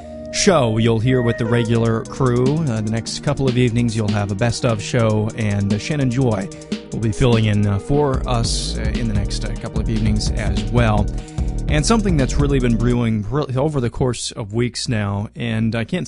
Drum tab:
HH |----------------|xxx-xxxxxxxxxxxx|xxx-xxoxxxxxxxxx|xxx-xxxxxxxxxxxx|
SD |----------------|--------o-------|--o-----o-------|--------o-------|
BD |----------------|----------------|----------------|----------------|

HH |xxx-xxoxxxxx----|xxx-xxxxxxxxxxxx|xxx-xxoxxxxxxxxx|xxx-xxxxxxxxxxxx|
SD |--o-----o-------|--------o-------|--o-----o-------|--------o-------|
BD |----------------|o--o---o--o-----|o--o-o-o--o-o---|o--o---o--o-----|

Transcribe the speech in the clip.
show you'll hear with the regular crew. Uh, the next couple of evenings, you'll have a best of show, and uh, Shannon Joy will be filling in uh, for us uh, in the next couple of evenings as well. And something that's really been brewing over the course of weeks now, and I can't